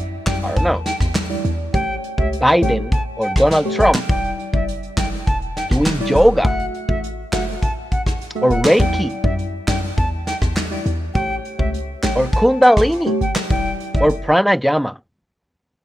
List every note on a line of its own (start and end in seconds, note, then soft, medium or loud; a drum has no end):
0.00 0.19 F#2 loud
0.27 0.51 F#2 medium
0.27 0.46 G3 medium
0.27 0.46 E4 medium
0.27 0.46 D5 medium
0.27 0.37 G5 medium
0.27 kick medium
0.27 snare loud
0.27 clap medium
0.27 closed hi-hat medium
0.56 0.93 E2 loud
0.56 0.67 A5 medium
0.56 kick loud
0.56 closed hi-hat medium
0.85 0.96 G5 medium
0.85 snare medium
0.85 closed hi-hat medium
1.00 1.37 E2 medium
1.00 kick medium
1.00 cross-stick loud
1.15 snare loud
1.15 clap medium
1.15 closed hi-hat medium
1.29 1.49 G3 medium
1.29 1.49 E4 medium
1.29 1.49 D5 medium
1.45 1.69 E2 loud
1.45 closed hi-hat medium
1.74 1.98 A1 loud
1.74 2.15 A3 loud
1.74 2.15 G4 medium
1.74 2.15 C#5 loud
1.74 1.95 G5 loud
1.74 kick loud
1.74 closed hi-hat medium
2.04 closed hi-hat medium
2.18 2.55 C#2 medium
2.18 2.37 A3 medium
2.18 2.37 G4 medium
2.18 2.37 C#5 medium
2.18 2.28 E5 medium
2.18 kick medium
2.33 closed hi-hat medium
2.48 closed hi-hat medium
2.62 2.87 A1 medium
2.62 2.81 A3 medium
2.62 2.81 G4 medium
2.62 2.81 C#5 medium
2.62 2.73 G5 medium
2.62 closed hi-hat medium
2.92 3.02 A5 medium
2.92 kick loud
2.92 closed hi-hat medium
3.21 3.32 G5 medium
3.21 closed hi-hat medium
3.36 kick loud
3.36 cross-stick loud
3.51 snare medium
3.51 closed hi-hat medium
3.65 3.84 A3 medium
3.65 3.84 G4 medium
3.65 3.84 C#5 medium
3.80 3.92 G1 medium
3.80 3.90 G5 medium
3.80 closed hi-hat medium
3.95 snare loud
3.95 clap medium
4.09 4.34 E1 loud
4.09 4.50 G3 loud
4.09 4.50 E4 medium
4.09 4.50 D5 loud
4.09 4.30 G5 medium
4.09 kick loud
4.09 closed hi-hat medium
4.24 closed hi-hat medium
4.39 closed hi-hat medium
4.53 4.90 F#1 medium
4.53 4.72 G3 medium
4.53 4.72 E4 medium
4.53 4.72 D5 medium
4.53 4.64 E5 medium
4.53 kick medium
4.68 closed hi-hat medium
4.83 closed hi-hat medium
4.97 5.22 F#1 loud
4.97 5.16 G3 medium
4.97 5.16 E4 medium
4.97 5.17 D5 medium
4.97 5.08 G5 medium
4.97 kick medium
4.97 snare loud
4.97 clap medium
4.97 closed hi-hat medium
5.27 5.64 E1 loud
5.27 5.37 A5 medium
5.27 kick loud
5.27 closed hi-hat medium
5.42 closed hi-hat medium
5.56 5.67 G5 medium
5.56 snare medium
5.56 closed hi-hat medium
5.71 6.08 E1 medium
5.71 kick loud
5.71 cross-stick loud
5.86 snare loud
5.86 clap medium
5.86 closed hi-hat medium
6.00 6.19 G3 medium
6.00 6.20 E4 medium
6.00 6.20 D5 medium
6.15 6.39 E1 loud
6.15 closed hi-hat medium
6.44 6.69 F#1 loud
6.44 6.85 A3 loud
6.44 6.85 F#4 medium
6.44 6.85 E5 loud
6.44 6.65 F#5 loud
6.44 kick loud
6.44 closed hi-hat medium
6.60 closed hi-hat medium
6.74 closed hi-hat medium
6.88 7.25 A1 loud
6.88 7.08 A3 medium
6.88 7.08 F#4 medium
6.88 6.99 E5 medium
6.88 7.08 E5 medium
6.88 kick medium
7.04 closed hi-hat medium
7.32 7.57 F#1 loud
7.32 7.52 A3 medium
7.32 7.52 F#4 medium
7.32 7.52 E5 medium
7.32 7.43 F#5 medium
7.32 snare loud
7.32 clap medium
7.32 closed hi-hat medium
7.62 7.72 A5 medium
7.62 kick loud
7.62 closed hi-hat medium
7.91 8.02 F#5 medium
7.91 kick medium
7.91 closed hi-hat medium
8.06 kick medium
8.06 cross-stick loud
8.21 closed hi-hat medium
8.35 8.55 A3 medium
8.35 8.55 F#4 medium
8.35 8.55 E5 medium
8.35 closed hi-hat soft
8.50 8.62 E1 medium
8.50 8.61 F#5 medium
8.50 closed hi-hat medium
8.65 snare loud
8.65 clap medium
8.79 9.04 E2 loud
8.79 9.20 G3 loud
8.79 9.20 E4 medium
8.79 9.21 D5 loud
8.79 9.00 G5 medium
8.79 kick loud
8.79 closed hi-hat medium
8.95 closed hi-hat medium
9.09 closed hi-hat medium
9.23 9.60 F#2 loud
9.23 9.43 G3 medium
9.23 9.43 E4 medium
9.23 9.43 D5 medium
9.23 9.34 E5 medium
9.23 kick medium
9.39 closed hi-hat medium
9.68 9.92 F#2 loud
9.68 9.87 G3 medium
9.68 9.87 E4 medium
9.68 9.87 D5 medium
9.68 9.78 G5 medium
9.68 kick medium
9.68 snare loud
9.68 clap medium
9.68 closed hi-hat medium
9.97 10.34 E2 loud
9.97 10.08 A5 medium
9.97 kick loud
9.97 closed hi-hat medium
10.26 10.37 G5 medium
10.26 snare medium
10.26 closed hi-hat medium
10.42 10.78 E2 medium
10.42 kick medium
10.42 cross-stick loud
10.57 snare loud
10.57 clap medium
10.57 closed hi-hat medium
10.71 10.90 G3 medium
10.71 10.90 E4 medium
10.71 10.90 D5 medium
10.71 closed hi-hat soft
10.86 11.10 E2 loud
10.86 closed hi-hat medium
11.15 11.40 A1 loud
11.15 11.56 A3 loud
11.15 11.56 G4 medium
11.15 11.56 C#5 loud
11.15 11.35 G5 loud
11.15 kick loud
11.15 closed hi-hat medium
11.45 closed hi-hat medium
11.58 11.96 C#2 loud
11.58 11.78 A3 medium
11.58 11.78 G4 medium
11.58 11.78 C#5 medium
11.58 11.69 E5 medium
11.58 kick medium
11.74 closed hi-hat medium
12.03 12.28 A1 medium
12.03 12.22 A3 medium
12.03 12.22 G4 medium
12.03 12.22 C#5 medium
12.03 12.14 G5 medium
12.03 snare loud
12.03 clap medium
12.03 closed hi-hat medium
12.32 12.43 A5 medium
12.32 kick loud
12.32 closed hi-hat medium
12.62 12.73 G5 medium
12.62 closed hi-hat medium
12.77 kick loud
12.77 cross-stick loud
12.92 closed hi-hat medium
13.06 13.25 A3 medium
13.06 13.25 G4 medium
13.06 13.25 C#5 medium
13.06 closed hi-hat soft
13.21 13.33 G1 medium
13.21 13.31 G5 medium
13.21 closed hi-hat medium
13.36 snare loud
13.36 clap medium
13.50 13.75 E1 loud
13.50 13.91 G3 medium
13.50 13.91 E4 medium
13.50 13.91 D5 loud
13.50 13.71 G5 loud
13.50 kick loud
13.50 closed hi-hat medium
13.65 closed hi-hat medium
13.80 closed hi-hat medium
13.94 14.31 F#1 medium
13.94 14.13 G3 medium
13.94 14.14 E4 medium
13.94 14.14 D5 medium
13.94 14.05 E5 medium
13.94 kick medium
14.09 closed hi-hat medium